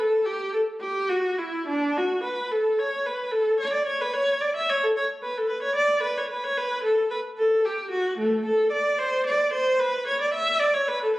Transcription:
viola
0.00 A4
0.26 G4
0.53 A4
0.81 G4
1.09 F#4
1.38 E4
1.68 D4
1.97 F#4
2.24 B4
2.51 A4
2.79 C#5
3.06 B4
3.31 A4
3.60 C#5
3.73 D5
3.87 C#5
4.01 B4
4.14 C#5
4.41 D5
4.56 E5
4.70 C#5
4.83 A4
4.97 C#5
5.23 B4
5.37 A4
5.49 B4
5.62 C#5
5.76 D5
6.03 B4
6.18 C#5
6.29 B4
6.44 C#5
6.57 B4
6.84 A4
7.11 B4
7.38 A4
7.65 G4
7.91 F#4
8.18 A3
8.45 A4
8.72 D5
8.99 C5
9.26 D5
9.53 C5
9.80 B4
10.07 C#5
10.21 D5
10.34 E5
10.60 D5
10.74 C#5
10.88 B4
11.03 A4

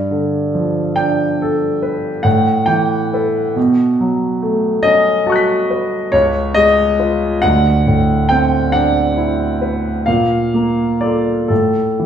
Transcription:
grand piano
Already playing: G2
0.11 D3
0.55 F3
0.96 D4 G5
1.42 A4
1.82 B4
2.23 A2 F#5
2.66 E3 G5
3.13 A4 B4
3.56 B2
4.00 F#3
4.42 A3
4.83 C#4 D#5
5.26 F#4 A5 C#6
5.32 F#6 B6
5.70 B4
6.12 C#2 C#5
6.54 G#3 D#5
6.99 F4 B4
7.42 D2 F#5
7.87 A2
8.29 C4 G5
8.72 D4 F#5
9.17 E4
9.62 B4
10.06 A#2 F5
10.54 A#3
11.01 F4 A4 D5
11.48 A2 A4
11.99 E3

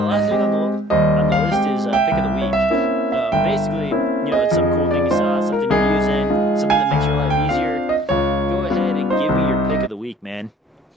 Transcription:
grand piano
Already playing: G#2 G4 C5
0.11 D#5
0.31 G#3 C4 G4
0.90 D#2 G3 C5 D#5
1.32 F5
1.51 G#3 C4 G4 G5
1.93 E5 G5
2.11 C2
2.41 C#5
2.53 E5
2.70 A#3 C4 C#4 E4
3.12 E5
3.32 G1 E5 G5
3.91 A#3 C4 C#4 E4
4.32 G#4 D#5
4.51 F2
4.91 D5
5.10 F3 G#3 D#4 F4 C5
5.52 A#4
5.70 C2 D#4 G#4
6.30 F3 G#3 D#4 F4
6.70 F5 G#5
6.91 D2 D3
7.30 G5
7.49 C4 D4 F4 F5
7.89 D#5
8.09 C#2 F4 C#5
8.70 G3 B3 C#4 F4
9.10 D#4 C5
9.29 C2 C3
9.70 D#5

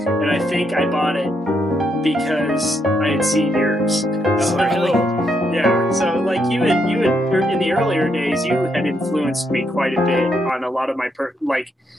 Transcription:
grand piano
0.06 G#2 G#4 A#4 C#5
0.30 F3 A#3 C#4
0.40 C5
0.54 F3 A#3 C#4
0.77 F3 A#3 C#4 G#4 A#4 C#5
1.01 F3 A#3 C#4
1.24 F3 A#3 C#4
1.46 G2 D#4 G4 A#4
1.70 D#3 A#3 C#4
1.80 G5
1.93 D#3 A#3 C#4
2.15 D#3 A#3 C#4 F5
2.39 D#3 A#3 C#4
2.49 D#5
2.62 D#3 A#3 C#4
2.85 G#2 C#5
3.08 D#3 G#3 C4
3.20 C5
3.32 D#3 G#3 C4
3.54 D#3 G#3 C4 G#4 C5 D#5
3.79 D#3 G#3 C4
4.02 D#3 G#3 C4
4.25 G#2 F4 G#4 C5
4.47 F3 C4
4.59 G5
4.71 F3 C4
4.93 A#2 A#4 C#5 F5
5.18 F3 A#3 C#4
5.28 D#5
5.41 F3 A#3 C#4
5.64 A#2 G4 A#4 C#5
5.89 G3 A#3 C#4
6.00 G#5
6.13 G3 A#3 C#4
6.36 B2 G5
6.61 F3 G#3 D4
6.70 F5
6.83 F3 G#3 D4
7.05 C3 E4 G4 C5
7.31 E3 G3 C4
7.42 G5
7.53 E3 G3 C4
7.71 G5
7.76 C#3 A#4 C#5 F5
8.01 F3 A#3
8.26 F3 A#3
8.32 D#5
8.50 C3 C5 F5
8.76 F3 G3 C4
9.01 F3 G3 C4
9.24 C3
9.50 E3 G3 C4
9.73 E3 G3 C4
9.96 F3 C4 G#4
10.14 D#4 C5
10.32 G4 D#5

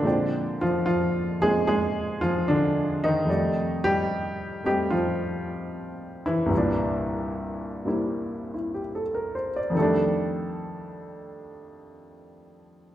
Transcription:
grand piano
Already playing: D3 D4
0.02 A#2 F3 G#3 C4 D5
0.07 G5
0.61 F3 F4
0.86 F3 F4
1.40 F3 G#3 A#3 C4 F4 G#4
1.67 G#3 G#4
2.21 F3 F4
2.48 D3 D4
3.04 D#3 D#4
3.25 F2 C3 G3 A3
3.30 D5
3.84 G3 G4
4.64 G3 A3 C4 G4 D#5
4.90 F3 F4
6.26 E3 E4
6.46 C2 G2
6.50 E3
6.55 A#2 D4
7.85 C3 G3 A#3 C4 E4
8.54 E4
8.74 G4
8.95 A4
9.15 A#4
9.35 C5
9.56 D5
9.70 F2 D#3
9.76 G3 A3 A4
9.82 D4

